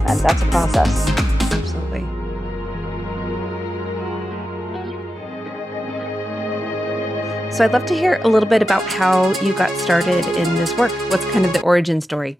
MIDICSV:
0, 0, Header, 1, 7, 480
1, 0, Start_track
1, 0, Tempo, 441176
1, 1765, Time_signature, 4, 2, 24, 8
1, 12650, End_track
2, 0, Start_track
2, 0, Title_t, "Supersaw synth"
2, 0, Program_c, 0, 81
2, 9445, Note_on_c, 0, 77, 96
2, 9524, Note_off_c, 0, 77, 0
2, 9565, Note_on_c, 0, 68, 60
2, 9644, Note_off_c, 0, 68, 0
2, 9684, Note_on_c, 0, 68, 58
2, 9764, Note_off_c, 0, 68, 0
2, 9805, Note_on_c, 0, 73, 87
2, 9884, Note_off_c, 0, 73, 0
2, 9926, Note_on_c, 0, 68, 60
2, 10004, Note_off_c, 0, 68, 0
2, 10045, Note_on_c, 0, 68, 61
2, 10124, Note_off_c, 0, 68, 0
2, 10165, Note_on_c, 0, 73, 93
2, 10244, Note_off_c, 0, 73, 0
2, 10284, Note_on_c, 0, 68, 65
2, 10363, Note_off_c, 0, 68, 0
2, 10405, Note_on_c, 0, 68, 60
2, 10484, Note_off_c, 0, 68, 0
2, 10524, Note_on_c, 0, 73, 87
2, 10603, Note_off_c, 0, 73, 0
2, 10644, Note_on_c, 0, 68, 62
2, 10723, Note_off_c, 0, 68, 0
2, 10763, Note_on_c, 0, 77, 86
2, 10843, Note_off_c, 0, 77, 0
2, 10883, Note_on_c, 0, 68, 66
2, 10963, Note_off_c, 0, 68, 0
2, 11004, Note_on_c, 0, 73, 86
2, 11083, Note_off_c, 0, 73, 0
2, 11123, Note_on_c, 0, 68, 63
2, 11203, Note_off_c, 0, 68, 0
2, 11244, Note_on_c, 0, 68, 61
2, 11323, Note_off_c, 0, 68, 0
2, 11364, Note_on_c, 0, 77, 93
2, 11443, Note_off_c, 0, 77, 0
2, 11484, Note_on_c, 0, 68, 61
2, 11563, Note_off_c, 0, 68, 0
2, 11603, Note_on_c, 0, 68, 60
2, 11683, Note_off_c, 0, 68, 0
2, 11724, Note_on_c, 0, 73, 87
2, 11804, Note_off_c, 0, 73, 0
2, 11845, Note_on_c, 0, 68, 62
2, 11924, Note_off_c, 0, 68, 0
2, 11964, Note_on_c, 0, 68, 60
2, 12044, Note_off_c, 0, 68, 0
2, 12084, Note_on_c, 0, 73, 91
2, 12163, Note_off_c, 0, 73, 0
2, 12203, Note_on_c, 0, 68, 64
2, 12283, Note_off_c, 0, 68, 0
2, 12325, Note_on_c, 0, 68, 63
2, 12404, Note_off_c, 0, 68, 0
2, 12445, Note_on_c, 0, 73, 88
2, 12524, Note_off_c, 0, 73, 0
2, 12565, Note_on_c, 0, 68, 63
2, 12644, Note_off_c, 0, 68, 0
2, 12650, End_track
3, 0, Start_track
3, 0, Title_t, "Synth pluck"
3, 0, Program_c, 1, 84
3, 84, Note_on_c, 1, 60, 78
3, 112, Note_off_c, 1, 60, 0
3, 444, Note_on_c, 1, 63, 103
3, 491, Note_off_c, 1, 63, 0
3, 564, Note_on_c, 1, 60, 101
3, 610, Note_off_c, 1, 60, 0
3, 804, Note_on_c, 1, 68, 103
3, 850, Note_off_c, 1, 68, 0
3, 924, Note_on_c, 1, 60, 79
3, 970, Note_off_c, 1, 60, 0
3, 1164, Note_on_c, 1, 72, 103
3, 1211, Note_off_c, 1, 72, 0
3, 1524, Note_on_c, 1, 60, 98
3, 1571, Note_off_c, 1, 60, 0
3, 1644, Note_on_c, 1, 68, 74
3, 1691, Note_off_c, 1, 68, 0
3, 12650, End_track
4, 0, Start_track
4, 0, Title_t, "String section"
4, 0, Program_c, 2, 48
4, 0, Note_on_c, 2, 56, 80
4, 0, Note_on_c, 2, 60, 76
4, 0, Note_on_c, 2, 63, 88
4, 1745, Note_off_c, 2, 56, 0
4, 1745, Note_off_c, 2, 60, 0
4, 1745, Note_off_c, 2, 63, 0
4, 1764, Note_on_c, 2, 42, 74
4, 1764, Note_on_c, 2, 54, 65
4, 1764, Note_on_c, 2, 56, 67
4, 1764, Note_on_c, 2, 65, 67
4, 1764, Note_on_c, 2, 70, 79
4, 5566, Note_off_c, 2, 42, 0
4, 5566, Note_off_c, 2, 54, 0
4, 5566, Note_off_c, 2, 56, 0
4, 5566, Note_off_c, 2, 65, 0
4, 5566, Note_off_c, 2, 70, 0
4, 5604, Note_on_c, 2, 44, 73
4, 5604, Note_on_c, 2, 51, 68
4, 5604, Note_on_c, 2, 60, 69
4, 5604, Note_on_c, 2, 68, 70
4, 5604, Note_on_c, 2, 75, 80
4, 9406, Note_off_c, 2, 44, 0
4, 9406, Note_off_c, 2, 51, 0
4, 9406, Note_off_c, 2, 60, 0
4, 9406, Note_off_c, 2, 68, 0
4, 9406, Note_off_c, 2, 75, 0
4, 9443, Note_on_c, 2, 37, 74
4, 9443, Note_on_c, 2, 49, 68
4, 9443, Note_on_c, 2, 56, 67
4, 9443, Note_on_c, 2, 65, 70
4, 9443, Note_on_c, 2, 68, 78
4, 12650, Note_off_c, 2, 37, 0
4, 12650, Note_off_c, 2, 49, 0
4, 12650, Note_off_c, 2, 56, 0
4, 12650, Note_off_c, 2, 65, 0
4, 12650, Note_off_c, 2, 68, 0
4, 12650, End_track
5, 0, Start_track
5, 0, Title_t, "Analog synth bass"
5, 0, Program_c, 3, 38
5, 84, Note_on_c, 3, 44, 99
5, 186, Note_off_c, 3, 44, 0
5, 204, Note_on_c, 3, 32, 93
5, 306, Note_off_c, 3, 32, 0
5, 444, Note_on_c, 3, 32, 88
5, 546, Note_off_c, 3, 32, 0
5, 565, Note_on_c, 3, 32, 96
5, 667, Note_off_c, 3, 32, 0
5, 684, Note_on_c, 3, 32, 96
5, 786, Note_off_c, 3, 32, 0
5, 925, Note_on_c, 3, 44, 89
5, 1027, Note_off_c, 3, 44, 0
5, 1044, Note_on_c, 3, 32, 98
5, 1146, Note_off_c, 3, 32, 0
5, 1165, Note_on_c, 3, 32, 88
5, 1267, Note_off_c, 3, 32, 0
5, 1404, Note_on_c, 3, 32, 88
5, 1506, Note_off_c, 3, 32, 0
5, 1525, Note_on_c, 3, 32, 99
5, 1626, Note_off_c, 3, 32, 0
5, 1644, Note_on_c, 3, 32, 92
5, 1746, Note_off_c, 3, 32, 0
5, 12650, End_track
6, 0, Start_track
6, 0, Title_t, "Sub drop"
6, 0, Program_c, 4, 103
6, 1764, Note_on_c, 4, 60, 67
6, 3684, Note_off_c, 4, 60, 0
6, 12650, End_track
7, 0, Start_track
7, 0, Title_t, "Drums"
7, 85, Note_on_c, 9, 46, 98
7, 193, Note_off_c, 9, 46, 0
7, 205, Note_on_c, 9, 42, 56
7, 313, Note_off_c, 9, 42, 0
7, 324, Note_on_c, 9, 36, 111
7, 324, Note_on_c, 9, 39, 113
7, 324, Note_on_c, 9, 42, 82
7, 433, Note_off_c, 9, 36, 0
7, 433, Note_off_c, 9, 39, 0
7, 433, Note_off_c, 9, 42, 0
7, 444, Note_on_c, 9, 42, 40
7, 553, Note_off_c, 9, 42, 0
7, 564, Note_on_c, 9, 46, 101
7, 673, Note_off_c, 9, 46, 0
7, 684, Note_on_c, 9, 42, 54
7, 793, Note_off_c, 9, 42, 0
7, 804, Note_on_c, 9, 36, 111
7, 804, Note_on_c, 9, 38, 61
7, 804, Note_on_c, 9, 42, 83
7, 913, Note_off_c, 9, 36, 0
7, 913, Note_off_c, 9, 38, 0
7, 913, Note_off_c, 9, 42, 0
7, 924, Note_on_c, 9, 38, 56
7, 924, Note_on_c, 9, 42, 37
7, 1033, Note_off_c, 9, 38, 0
7, 1033, Note_off_c, 9, 42, 0
7, 1044, Note_on_c, 9, 46, 101
7, 1153, Note_off_c, 9, 46, 0
7, 1164, Note_on_c, 9, 38, 68
7, 1164, Note_on_c, 9, 42, 56
7, 1273, Note_off_c, 9, 38, 0
7, 1273, Note_off_c, 9, 42, 0
7, 1284, Note_on_c, 9, 36, 116
7, 1284, Note_on_c, 9, 38, 85
7, 1284, Note_on_c, 9, 39, 122
7, 1284, Note_on_c, 9, 42, 79
7, 1393, Note_off_c, 9, 36, 0
7, 1393, Note_off_c, 9, 38, 0
7, 1393, Note_off_c, 9, 39, 0
7, 1393, Note_off_c, 9, 42, 0
7, 1405, Note_on_c, 9, 42, 39
7, 1514, Note_off_c, 9, 42, 0
7, 1524, Note_on_c, 9, 38, 98
7, 1524, Note_on_c, 9, 46, 101
7, 1633, Note_off_c, 9, 38, 0
7, 1633, Note_off_c, 9, 46, 0
7, 1645, Note_on_c, 9, 38, 91
7, 1645, Note_on_c, 9, 42, 56
7, 1753, Note_off_c, 9, 38, 0
7, 1753, Note_off_c, 9, 42, 0
7, 9448, Note_on_c, 9, 70, 47
7, 9557, Note_off_c, 9, 70, 0
7, 9564, Note_on_c, 9, 70, 23
7, 9673, Note_off_c, 9, 70, 0
7, 9687, Note_on_c, 9, 70, 84
7, 9795, Note_off_c, 9, 70, 0
7, 9814, Note_on_c, 9, 70, 34
7, 9923, Note_off_c, 9, 70, 0
7, 9930, Note_on_c, 9, 70, 51
7, 10038, Note_off_c, 9, 70, 0
7, 10044, Note_on_c, 9, 70, 25
7, 10152, Note_off_c, 9, 70, 0
7, 10163, Note_on_c, 9, 70, 80
7, 10272, Note_off_c, 9, 70, 0
7, 10282, Note_on_c, 9, 70, 37
7, 10391, Note_off_c, 9, 70, 0
7, 10413, Note_on_c, 9, 70, 47
7, 10522, Note_off_c, 9, 70, 0
7, 10535, Note_on_c, 9, 70, 24
7, 10644, Note_off_c, 9, 70, 0
7, 10648, Note_on_c, 9, 70, 91
7, 10757, Note_off_c, 9, 70, 0
7, 10772, Note_on_c, 9, 70, 35
7, 10881, Note_off_c, 9, 70, 0
7, 10890, Note_on_c, 9, 70, 50
7, 10999, Note_off_c, 9, 70, 0
7, 11009, Note_on_c, 9, 70, 23
7, 11117, Note_off_c, 9, 70, 0
7, 11125, Note_on_c, 9, 70, 80
7, 11234, Note_off_c, 9, 70, 0
7, 11244, Note_on_c, 9, 70, 33
7, 11353, Note_off_c, 9, 70, 0
7, 11364, Note_on_c, 9, 70, 48
7, 11473, Note_off_c, 9, 70, 0
7, 11490, Note_on_c, 9, 70, 24
7, 11599, Note_off_c, 9, 70, 0
7, 11600, Note_on_c, 9, 70, 83
7, 11708, Note_off_c, 9, 70, 0
7, 11727, Note_on_c, 9, 70, 35
7, 11836, Note_off_c, 9, 70, 0
7, 11848, Note_on_c, 9, 70, 48
7, 11956, Note_off_c, 9, 70, 0
7, 11961, Note_on_c, 9, 70, 25
7, 12070, Note_off_c, 9, 70, 0
7, 12089, Note_on_c, 9, 70, 86
7, 12198, Note_off_c, 9, 70, 0
7, 12213, Note_on_c, 9, 70, 33
7, 12317, Note_off_c, 9, 70, 0
7, 12317, Note_on_c, 9, 70, 46
7, 12426, Note_off_c, 9, 70, 0
7, 12437, Note_on_c, 9, 70, 24
7, 12546, Note_off_c, 9, 70, 0
7, 12557, Note_on_c, 9, 70, 86
7, 12650, Note_off_c, 9, 70, 0
7, 12650, End_track
0, 0, End_of_file